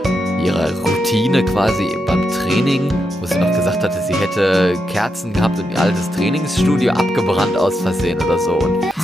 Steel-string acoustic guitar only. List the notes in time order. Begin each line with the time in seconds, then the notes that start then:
0.04 F#2 C#3 F#3 A#3 C#4 F#4
0.45 F#3 A#3 C#4 F#4
1.26 F#3 A#3 C#4 F#4
2.08 F#3 A#3 C#4 F#4
2.49 F#3 A#3 C#4 F#4
2.89 F3 G#3 C#4 F4
3.30 A#2 F3 G#3 C#4 F4
3.71 F3 G#3 C#4 F4
4.52 F3 G#3 C#4 F4
5.34 F3 G#3 C#4 F4
5.75 F3 G#3 C#4 F4
6.15 F3 G#3 C#4 F4
6.56 A#2 F#3 A#3 C#4 F#4
6.97 F#3 A#3 C#4 F#4
7.78 F#3 A#3 C#4 F#4
8.60 F#3 A#3 C#4 F#4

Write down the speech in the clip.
ihrer Routine quasi beim Training, wo sie noch gesagt hatte, sie hätte Kerzen gehabt und ihr altes Trainingsstudio abgebrannt aus Versehen oder so und